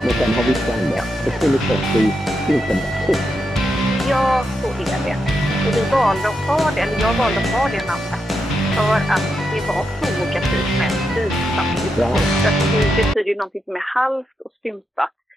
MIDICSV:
0, 0, Header, 1, 6, 480
1, 0, Start_track
1, 0, Tempo, 430725
1, 108, Time_signature, 4, 2, 24, 8
1, 14638, End_track
2, 0, Start_track
2, 0, Title_t, "Lead electric guitar"
2, 0, Program_c, 0, 29
2, 120, Note_on_c, 0, 74, 79
2, 1515, Note_off_c, 0, 74, 0
2, 2042, Note_on_c, 0, 79, 98
2, 2197, Note_on_c, 0, 76, 73
2, 2206, Note_off_c, 0, 79, 0
2, 2276, Note_off_c, 0, 76, 0
2, 2288, Note_on_c, 0, 79, 87
2, 2778, Note_off_c, 0, 79, 0
2, 2785, Note_on_c, 0, 76, 98
2, 3512, Note_off_c, 0, 76, 0
2, 3516, Note_on_c, 0, 74, 83
2, 3946, Note_off_c, 0, 74, 0
2, 3988, Note_on_c, 0, 72, 90
2, 4459, Note_on_c, 0, 74, 77
2, 4469, Note_off_c, 0, 72, 0
2, 4898, Note_off_c, 0, 74, 0
2, 5865, Note_on_c, 0, 76, 103
2, 6093, Note_off_c, 0, 76, 0
2, 6098, Note_on_c, 0, 74, 83
2, 6556, Note_off_c, 0, 74, 0
2, 6591, Note_on_c, 0, 71, 76
2, 6745, Note_off_c, 0, 71, 0
2, 6750, Note_on_c, 0, 69, 49
2, 6835, Note_off_c, 0, 69, 0
2, 6850, Note_on_c, 0, 71, 86
2, 7293, Note_off_c, 0, 71, 0
2, 7591, Note_on_c, 0, 74, 93
2, 8135, Note_off_c, 0, 74, 0
2, 8169, Note_on_c, 0, 76, 95
2, 8500, Note_off_c, 0, 76, 0
2, 8529, Note_on_c, 0, 74, 82
2, 8972, Note_off_c, 0, 74, 0
2, 9716, Note_on_c, 0, 76, 105
2, 9963, Note_off_c, 0, 76, 0
2, 9968, Note_on_c, 0, 74, 76
2, 10377, Note_off_c, 0, 74, 0
2, 10389, Note_on_c, 0, 69, 59
2, 10453, Note_off_c, 0, 69, 0
2, 10464, Note_on_c, 0, 71, 75
2, 10898, Note_off_c, 0, 71, 0
2, 11178, Note_on_c, 0, 74, 98
2, 11632, Note_on_c, 0, 72, 91
2, 11661, Note_off_c, 0, 74, 0
2, 12308, Note_off_c, 0, 72, 0
2, 12361, Note_on_c, 0, 71, 78
2, 12425, Note_off_c, 0, 71, 0
2, 12613, Note_on_c, 0, 69, 78
2, 13050, Note_off_c, 0, 69, 0
2, 13566, Note_on_c, 0, 74, 104
2, 14004, Note_off_c, 0, 74, 0
2, 14268, Note_on_c, 0, 76, 104
2, 14491, Note_off_c, 0, 76, 0
2, 14528, Note_on_c, 0, 74, 111
2, 14638, Note_off_c, 0, 74, 0
2, 14638, End_track
3, 0, Start_track
3, 0, Title_t, "Tonewheel organ"
3, 0, Program_c, 1, 16
3, 13536, Note_on_c, 1, 69, 71
3, 13547, Note_on_c, 1, 55, 59
3, 13550, Note_on_c, 1, 62, 61
3, 14638, Note_off_c, 1, 55, 0
3, 14638, Note_off_c, 1, 62, 0
3, 14638, Note_off_c, 1, 69, 0
3, 14638, End_track
4, 0, Start_track
4, 0, Title_t, "Overdriven electric guitar"
4, 0, Program_c, 2, 29
4, 111, Note_on_c, 2, 46, 87
4, 118, Note_on_c, 2, 53, 104
4, 124, Note_on_c, 2, 58, 104
4, 303, Note_off_c, 2, 46, 0
4, 306, Note_off_c, 2, 53, 0
4, 309, Note_off_c, 2, 58, 0
4, 348, Note_on_c, 2, 46, 84
4, 348, Note_on_c, 2, 53, 94
4, 358, Note_on_c, 2, 58, 89
4, 541, Note_off_c, 2, 53, 0
4, 542, Note_off_c, 2, 46, 0
4, 547, Note_off_c, 2, 58, 0
4, 1796, Note_on_c, 2, 43, 90
4, 1798, Note_on_c, 2, 50, 89
4, 1806, Note_on_c, 2, 55, 97
4, 1988, Note_off_c, 2, 43, 0
4, 1989, Note_off_c, 2, 50, 0
4, 1993, Note_off_c, 2, 55, 0
4, 2030, Note_on_c, 2, 43, 96
4, 2034, Note_on_c, 2, 50, 92
4, 2040, Note_on_c, 2, 55, 106
4, 2225, Note_off_c, 2, 43, 0
4, 2227, Note_off_c, 2, 50, 0
4, 2230, Note_off_c, 2, 55, 0
4, 3965, Note_on_c, 2, 48, 95
4, 3968, Note_on_c, 2, 55, 104
4, 3973, Note_on_c, 2, 60, 109
4, 4155, Note_off_c, 2, 48, 0
4, 4156, Note_off_c, 2, 55, 0
4, 4159, Note_off_c, 2, 60, 0
4, 4200, Note_on_c, 2, 48, 90
4, 4205, Note_on_c, 2, 55, 104
4, 4208, Note_on_c, 2, 60, 104
4, 4392, Note_off_c, 2, 48, 0
4, 4395, Note_off_c, 2, 55, 0
4, 4396, Note_off_c, 2, 60, 0
4, 5882, Note_on_c, 2, 43, 81
4, 5887, Note_on_c, 2, 50, 102
4, 5891, Note_on_c, 2, 55, 107
4, 6074, Note_off_c, 2, 43, 0
4, 6077, Note_off_c, 2, 50, 0
4, 6079, Note_off_c, 2, 55, 0
4, 6130, Note_on_c, 2, 43, 86
4, 6132, Note_on_c, 2, 50, 92
4, 6140, Note_on_c, 2, 55, 103
4, 6318, Note_off_c, 2, 43, 0
4, 6319, Note_off_c, 2, 50, 0
4, 6323, Note_off_c, 2, 55, 0
4, 7783, Note_on_c, 2, 46, 81
4, 7794, Note_on_c, 2, 53, 89
4, 7797, Note_on_c, 2, 58, 91
4, 7984, Note_off_c, 2, 46, 0
4, 7990, Note_off_c, 2, 53, 0
4, 7991, Note_off_c, 2, 58, 0
4, 8030, Note_on_c, 2, 46, 81
4, 8037, Note_on_c, 2, 53, 95
4, 8043, Note_on_c, 2, 58, 102
4, 8228, Note_off_c, 2, 46, 0
4, 8232, Note_off_c, 2, 53, 0
4, 8234, Note_off_c, 2, 58, 0
4, 9470, Note_on_c, 2, 43, 83
4, 9472, Note_on_c, 2, 50, 85
4, 9482, Note_on_c, 2, 55, 90
4, 9667, Note_off_c, 2, 43, 0
4, 9668, Note_off_c, 2, 50, 0
4, 9673, Note_off_c, 2, 55, 0
4, 9721, Note_on_c, 2, 43, 87
4, 9723, Note_on_c, 2, 50, 100
4, 9724, Note_on_c, 2, 55, 108
4, 9912, Note_off_c, 2, 43, 0
4, 9913, Note_off_c, 2, 50, 0
4, 9914, Note_off_c, 2, 55, 0
4, 11636, Note_on_c, 2, 48, 88
4, 11645, Note_on_c, 2, 55, 92
4, 11645, Note_on_c, 2, 60, 115
4, 11828, Note_off_c, 2, 48, 0
4, 11833, Note_off_c, 2, 55, 0
4, 11833, Note_off_c, 2, 60, 0
4, 11872, Note_on_c, 2, 48, 78
4, 11881, Note_on_c, 2, 55, 89
4, 11888, Note_on_c, 2, 60, 92
4, 12066, Note_off_c, 2, 48, 0
4, 12070, Note_off_c, 2, 55, 0
4, 12074, Note_off_c, 2, 60, 0
4, 12591, Note_on_c, 2, 41, 86
4, 12595, Note_on_c, 2, 48, 96
4, 12601, Note_on_c, 2, 53, 88
4, 12785, Note_off_c, 2, 41, 0
4, 12786, Note_off_c, 2, 48, 0
4, 12789, Note_off_c, 2, 53, 0
4, 12831, Note_on_c, 2, 41, 85
4, 12842, Note_on_c, 2, 48, 83
4, 12847, Note_on_c, 2, 53, 92
4, 13024, Note_off_c, 2, 41, 0
4, 13030, Note_off_c, 2, 48, 0
4, 13032, Note_off_c, 2, 53, 0
4, 13559, Note_on_c, 2, 43, 103
4, 13566, Note_on_c, 2, 50, 103
4, 13585, Note_on_c, 2, 55, 112
4, 14262, Note_off_c, 2, 50, 0
4, 14266, Note_off_c, 2, 55, 0
4, 14271, Note_on_c, 2, 55, 76
4, 14284, Note_on_c, 2, 50, 74
4, 14298, Note_off_c, 2, 43, 0
4, 14303, Note_on_c, 2, 43, 67
4, 14638, Note_off_c, 2, 43, 0
4, 14638, Note_off_c, 2, 50, 0
4, 14638, Note_off_c, 2, 55, 0
4, 14638, End_track
5, 0, Start_track
5, 0, Title_t, "Picked electric bass"
5, 0, Program_c, 3, 34
5, 0, Note_on_c, 3, 31, 89
5, 114, Note_off_c, 3, 31, 0
5, 126, Note_on_c, 3, 34, 92
5, 351, Note_off_c, 3, 34, 0
5, 378, Note_on_c, 3, 34, 89
5, 598, Note_off_c, 3, 34, 0
5, 610, Note_on_c, 3, 34, 73
5, 834, Note_off_c, 3, 34, 0
5, 849, Note_on_c, 3, 34, 86
5, 1074, Note_off_c, 3, 34, 0
5, 1096, Note_on_c, 3, 34, 93
5, 1318, Note_off_c, 3, 34, 0
5, 1329, Note_on_c, 3, 34, 82
5, 1555, Note_off_c, 3, 34, 0
5, 1576, Note_on_c, 3, 33, 83
5, 1799, Note_off_c, 3, 33, 0
5, 1813, Note_on_c, 3, 31, 92
5, 2038, Note_off_c, 3, 31, 0
5, 2059, Note_on_c, 3, 31, 82
5, 2281, Note_off_c, 3, 31, 0
5, 2300, Note_on_c, 3, 31, 85
5, 2522, Note_off_c, 3, 31, 0
5, 2543, Note_on_c, 3, 31, 81
5, 2997, Note_off_c, 3, 31, 0
5, 3003, Note_on_c, 3, 31, 95
5, 3234, Note_off_c, 3, 31, 0
5, 3250, Note_on_c, 3, 31, 83
5, 3478, Note_off_c, 3, 31, 0
5, 3487, Note_on_c, 3, 31, 85
5, 3716, Note_off_c, 3, 31, 0
5, 3729, Note_on_c, 3, 31, 88
5, 3957, Note_off_c, 3, 31, 0
5, 3975, Note_on_c, 3, 36, 85
5, 4196, Note_off_c, 3, 36, 0
5, 4203, Note_on_c, 3, 36, 83
5, 4434, Note_off_c, 3, 36, 0
5, 4459, Note_on_c, 3, 36, 86
5, 4683, Note_off_c, 3, 36, 0
5, 4702, Note_on_c, 3, 36, 81
5, 4925, Note_off_c, 3, 36, 0
5, 4942, Note_on_c, 3, 36, 95
5, 5162, Note_off_c, 3, 36, 0
5, 5168, Note_on_c, 3, 36, 85
5, 5398, Note_off_c, 3, 36, 0
5, 5413, Note_on_c, 3, 36, 81
5, 5640, Note_off_c, 3, 36, 0
5, 5658, Note_on_c, 3, 36, 85
5, 5883, Note_off_c, 3, 36, 0
5, 5901, Note_on_c, 3, 31, 83
5, 6121, Note_off_c, 3, 31, 0
5, 6128, Note_on_c, 3, 31, 88
5, 6358, Note_off_c, 3, 31, 0
5, 6373, Note_on_c, 3, 31, 84
5, 6833, Note_off_c, 3, 31, 0
5, 6844, Note_on_c, 3, 31, 91
5, 7076, Note_off_c, 3, 31, 0
5, 7105, Note_on_c, 3, 31, 80
5, 7327, Note_off_c, 3, 31, 0
5, 7337, Note_on_c, 3, 31, 88
5, 7562, Note_off_c, 3, 31, 0
5, 7568, Note_on_c, 3, 31, 87
5, 7817, Note_off_c, 3, 31, 0
5, 7817, Note_on_c, 3, 34, 86
5, 8042, Note_off_c, 3, 34, 0
5, 8048, Note_on_c, 3, 34, 89
5, 8277, Note_off_c, 3, 34, 0
5, 8301, Note_on_c, 3, 34, 82
5, 8524, Note_off_c, 3, 34, 0
5, 8538, Note_on_c, 3, 34, 82
5, 8763, Note_off_c, 3, 34, 0
5, 8776, Note_on_c, 3, 34, 97
5, 9001, Note_off_c, 3, 34, 0
5, 9031, Note_on_c, 3, 34, 76
5, 9249, Note_off_c, 3, 34, 0
5, 9262, Note_on_c, 3, 34, 85
5, 9484, Note_off_c, 3, 34, 0
5, 9495, Note_on_c, 3, 31, 78
5, 9720, Note_off_c, 3, 31, 0
5, 9733, Note_on_c, 3, 31, 89
5, 9959, Note_off_c, 3, 31, 0
5, 9979, Note_on_c, 3, 31, 94
5, 10202, Note_off_c, 3, 31, 0
5, 10216, Note_on_c, 3, 31, 84
5, 10673, Note_off_c, 3, 31, 0
5, 10689, Note_on_c, 3, 31, 93
5, 10916, Note_off_c, 3, 31, 0
5, 10938, Note_on_c, 3, 31, 78
5, 11161, Note_off_c, 3, 31, 0
5, 11178, Note_on_c, 3, 31, 82
5, 11400, Note_off_c, 3, 31, 0
5, 11411, Note_on_c, 3, 31, 86
5, 11636, Note_off_c, 3, 31, 0
5, 11657, Note_on_c, 3, 36, 84
5, 11880, Note_off_c, 3, 36, 0
5, 11901, Note_on_c, 3, 36, 88
5, 12121, Note_off_c, 3, 36, 0
5, 12137, Note_on_c, 3, 36, 85
5, 12359, Note_off_c, 3, 36, 0
5, 12370, Note_on_c, 3, 40, 80
5, 12588, Note_off_c, 3, 40, 0
5, 12594, Note_on_c, 3, 29, 92
5, 12826, Note_off_c, 3, 29, 0
5, 12840, Note_on_c, 3, 29, 76
5, 13069, Note_off_c, 3, 29, 0
5, 13081, Note_on_c, 3, 29, 90
5, 13309, Note_off_c, 3, 29, 0
5, 13331, Note_on_c, 3, 29, 86
5, 13554, Note_off_c, 3, 29, 0
5, 13579, Note_on_c, 3, 31, 86
5, 13715, Note_off_c, 3, 31, 0
5, 13815, Note_on_c, 3, 31, 100
5, 13952, Note_off_c, 3, 31, 0
5, 14040, Note_on_c, 3, 41, 85
5, 14181, Note_off_c, 3, 41, 0
5, 14296, Note_on_c, 3, 31, 84
5, 14432, Note_off_c, 3, 31, 0
5, 14530, Note_on_c, 3, 31, 97
5, 14638, Note_off_c, 3, 31, 0
5, 14638, End_track
6, 0, Start_track
6, 0, Title_t, "Drums"
6, 111, Note_on_c, 9, 46, 59
6, 118, Note_on_c, 9, 36, 108
6, 222, Note_off_c, 9, 46, 0
6, 229, Note_off_c, 9, 36, 0
6, 605, Note_on_c, 9, 46, 61
6, 616, Note_on_c, 9, 38, 105
6, 716, Note_off_c, 9, 46, 0
6, 727, Note_off_c, 9, 38, 0
6, 1086, Note_on_c, 9, 46, 56
6, 1197, Note_off_c, 9, 46, 0
6, 1563, Note_on_c, 9, 46, 50
6, 1574, Note_on_c, 9, 38, 109
6, 1675, Note_off_c, 9, 46, 0
6, 1686, Note_off_c, 9, 38, 0
6, 2047, Note_on_c, 9, 46, 52
6, 2159, Note_off_c, 9, 46, 0
6, 2519, Note_on_c, 9, 46, 53
6, 2530, Note_on_c, 9, 38, 108
6, 2631, Note_off_c, 9, 46, 0
6, 2642, Note_off_c, 9, 38, 0
6, 3002, Note_on_c, 9, 46, 49
6, 3113, Note_off_c, 9, 46, 0
6, 3485, Note_on_c, 9, 46, 48
6, 3496, Note_on_c, 9, 38, 110
6, 3597, Note_off_c, 9, 46, 0
6, 3608, Note_off_c, 9, 38, 0
6, 3968, Note_on_c, 9, 46, 52
6, 3972, Note_on_c, 9, 36, 113
6, 4079, Note_off_c, 9, 46, 0
6, 4084, Note_off_c, 9, 36, 0
6, 4447, Note_on_c, 9, 46, 54
6, 4458, Note_on_c, 9, 38, 112
6, 4558, Note_off_c, 9, 46, 0
6, 4569, Note_off_c, 9, 38, 0
6, 4933, Note_on_c, 9, 46, 52
6, 5045, Note_off_c, 9, 46, 0
6, 5409, Note_on_c, 9, 46, 50
6, 5420, Note_on_c, 9, 38, 101
6, 5521, Note_off_c, 9, 46, 0
6, 5532, Note_off_c, 9, 38, 0
6, 5888, Note_on_c, 9, 46, 53
6, 5893, Note_on_c, 9, 36, 107
6, 6000, Note_off_c, 9, 46, 0
6, 6005, Note_off_c, 9, 36, 0
6, 6375, Note_on_c, 9, 46, 53
6, 6386, Note_on_c, 9, 38, 108
6, 6486, Note_off_c, 9, 46, 0
6, 6497, Note_off_c, 9, 38, 0
6, 6860, Note_on_c, 9, 46, 52
6, 6972, Note_off_c, 9, 46, 0
6, 7330, Note_on_c, 9, 46, 55
6, 7341, Note_on_c, 9, 38, 96
6, 7441, Note_off_c, 9, 46, 0
6, 7452, Note_off_c, 9, 38, 0
6, 7807, Note_on_c, 9, 46, 54
6, 7812, Note_on_c, 9, 36, 112
6, 7918, Note_off_c, 9, 46, 0
6, 7923, Note_off_c, 9, 36, 0
6, 8285, Note_on_c, 9, 46, 59
6, 8296, Note_on_c, 9, 38, 100
6, 8396, Note_off_c, 9, 46, 0
6, 8407, Note_off_c, 9, 38, 0
6, 8776, Note_on_c, 9, 46, 54
6, 8888, Note_off_c, 9, 46, 0
6, 9238, Note_on_c, 9, 46, 57
6, 9249, Note_on_c, 9, 38, 109
6, 9349, Note_off_c, 9, 46, 0
6, 9360, Note_off_c, 9, 38, 0
6, 9727, Note_on_c, 9, 46, 58
6, 9838, Note_off_c, 9, 46, 0
6, 10204, Note_on_c, 9, 46, 56
6, 10215, Note_on_c, 9, 38, 118
6, 10316, Note_off_c, 9, 46, 0
6, 10327, Note_off_c, 9, 38, 0
6, 10684, Note_on_c, 9, 46, 50
6, 10796, Note_off_c, 9, 46, 0
6, 11175, Note_on_c, 9, 46, 47
6, 11186, Note_on_c, 9, 38, 97
6, 11286, Note_off_c, 9, 46, 0
6, 11297, Note_off_c, 9, 38, 0
6, 11650, Note_on_c, 9, 36, 112
6, 11653, Note_on_c, 9, 46, 55
6, 11761, Note_off_c, 9, 36, 0
6, 11765, Note_off_c, 9, 46, 0
6, 12134, Note_on_c, 9, 46, 52
6, 12146, Note_on_c, 9, 38, 105
6, 12246, Note_off_c, 9, 46, 0
6, 12257, Note_off_c, 9, 38, 0
6, 12621, Note_on_c, 9, 46, 51
6, 12732, Note_off_c, 9, 46, 0
6, 13108, Note_on_c, 9, 46, 55
6, 13119, Note_on_c, 9, 38, 99
6, 13219, Note_off_c, 9, 46, 0
6, 13231, Note_off_c, 9, 38, 0
6, 13571, Note_on_c, 9, 36, 107
6, 13574, Note_on_c, 9, 49, 127
6, 13683, Note_off_c, 9, 36, 0
6, 13686, Note_off_c, 9, 49, 0
6, 13809, Note_on_c, 9, 51, 79
6, 13921, Note_off_c, 9, 51, 0
6, 14039, Note_on_c, 9, 51, 104
6, 14050, Note_on_c, 9, 38, 115
6, 14150, Note_off_c, 9, 51, 0
6, 14161, Note_off_c, 9, 38, 0
6, 14287, Note_on_c, 9, 36, 90
6, 14287, Note_on_c, 9, 51, 76
6, 14399, Note_off_c, 9, 36, 0
6, 14399, Note_off_c, 9, 51, 0
6, 14518, Note_on_c, 9, 51, 89
6, 14524, Note_on_c, 9, 36, 110
6, 14629, Note_off_c, 9, 51, 0
6, 14635, Note_off_c, 9, 36, 0
6, 14638, End_track
0, 0, End_of_file